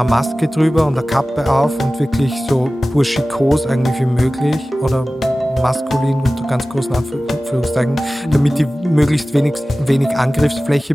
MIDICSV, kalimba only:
0, 0, Header, 1, 2, 480
1, 0, Start_track
1, 0, Tempo, 686499
1, 60, Time_signature, 3, 2, 24, 8
1, 7562, End_track
2, 0, Start_track
2, 0, Title_t, "Kalimba"
2, 0, Program_c, 0, 108
2, 0, Note_on_c, 0, 76, 65
2, 58, Note_on_c, 0, 58, 75
2, 183, Note_on_c, 0, 77, 59
2, 185, Note_off_c, 0, 76, 0
2, 423, Note_on_c, 0, 65, 74
2, 538, Note_off_c, 0, 77, 0
2, 663, Note_off_c, 0, 65, 0
2, 667, Note_on_c, 0, 70, 59
2, 779, Note_on_c, 0, 74, 76
2, 845, Note_off_c, 0, 58, 0
2, 892, Note_off_c, 0, 74, 0
2, 900, Note_on_c, 0, 74, 63
2, 1011, Note_off_c, 0, 70, 0
2, 1020, Note_on_c, 0, 70, 71
2, 1143, Note_on_c, 0, 58, 74
2, 1256, Note_off_c, 0, 74, 0
2, 1258, Note_on_c, 0, 79, 68
2, 1383, Note_off_c, 0, 58, 0
2, 1384, Note_off_c, 0, 70, 0
2, 1486, Note_on_c, 0, 58, 81
2, 1620, Note_on_c, 0, 77, 61
2, 1623, Note_off_c, 0, 79, 0
2, 1861, Note_on_c, 0, 65, 73
2, 1975, Note_off_c, 0, 77, 0
2, 2101, Note_off_c, 0, 65, 0
2, 2103, Note_on_c, 0, 70, 54
2, 2217, Note_on_c, 0, 74, 77
2, 2277, Note_off_c, 0, 58, 0
2, 2334, Note_off_c, 0, 74, 0
2, 2342, Note_on_c, 0, 74, 63
2, 2448, Note_off_c, 0, 70, 0
2, 2456, Note_on_c, 0, 70, 67
2, 2581, Note_on_c, 0, 58, 74
2, 2696, Note_off_c, 0, 74, 0
2, 2698, Note_on_c, 0, 79, 77
2, 2821, Note_off_c, 0, 58, 0
2, 2821, Note_off_c, 0, 70, 0
2, 2930, Note_on_c, 0, 60, 86
2, 3056, Note_off_c, 0, 79, 0
2, 3064, Note_on_c, 0, 79, 63
2, 3299, Note_on_c, 0, 67, 76
2, 3416, Note_off_c, 0, 79, 0
2, 3540, Note_off_c, 0, 67, 0
2, 3543, Note_on_c, 0, 72, 63
2, 3652, Note_on_c, 0, 76, 76
2, 3719, Note_off_c, 0, 60, 0
2, 3770, Note_off_c, 0, 76, 0
2, 3778, Note_on_c, 0, 76, 60
2, 3886, Note_off_c, 0, 72, 0
2, 3895, Note_on_c, 0, 72, 72
2, 4022, Note_on_c, 0, 60, 74
2, 4133, Note_off_c, 0, 76, 0
2, 4135, Note_on_c, 0, 81, 71
2, 4260, Note_off_c, 0, 72, 0
2, 4261, Note_off_c, 0, 60, 0
2, 4371, Note_on_c, 0, 58, 78
2, 4500, Note_off_c, 0, 81, 0
2, 4503, Note_on_c, 0, 77, 62
2, 4737, Note_on_c, 0, 65, 76
2, 4856, Note_off_c, 0, 77, 0
2, 4979, Note_off_c, 0, 65, 0
2, 4979, Note_on_c, 0, 70, 60
2, 5093, Note_on_c, 0, 74, 75
2, 5161, Note_off_c, 0, 58, 0
2, 5211, Note_off_c, 0, 74, 0
2, 5219, Note_on_c, 0, 74, 64
2, 5327, Note_off_c, 0, 70, 0
2, 5335, Note_on_c, 0, 70, 66
2, 5461, Note_on_c, 0, 58, 70
2, 5575, Note_off_c, 0, 74, 0
2, 5580, Note_on_c, 0, 79, 69
2, 5701, Note_off_c, 0, 58, 0
2, 5702, Note_off_c, 0, 70, 0
2, 5820, Note_on_c, 0, 58, 72
2, 5944, Note_off_c, 0, 79, 0
2, 5949, Note_on_c, 0, 74, 52
2, 6058, Note_off_c, 0, 58, 0
2, 6188, Note_on_c, 0, 65, 68
2, 6301, Note_off_c, 0, 74, 0
2, 6426, Note_off_c, 0, 65, 0
2, 6541, Note_on_c, 0, 74, 66
2, 6542, Note_on_c, 0, 70, 55
2, 6667, Note_on_c, 0, 72, 52
2, 6780, Note_off_c, 0, 74, 0
2, 6907, Note_off_c, 0, 70, 0
2, 6912, Note_on_c, 0, 58, 68
2, 7020, Note_on_c, 0, 76, 63
2, 7021, Note_off_c, 0, 72, 0
2, 7149, Note_off_c, 0, 58, 0
2, 7264, Note_on_c, 0, 58, 73
2, 7387, Note_off_c, 0, 76, 0
2, 7392, Note_on_c, 0, 74, 53
2, 7503, Note_off_c, 0, 58, 0
2, 7562, Note_off_c, 0, 74, 0
2, 7562, End_track
0, 0, End_of_file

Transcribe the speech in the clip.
eine Maske drüber und eine Kappe auf und wirklich so burschikos eigentlich wie möglich oder maskulin unter ganz großen Anführungszeichen, mhm. damit ich möglichst wenig, wenig Angriffsfläche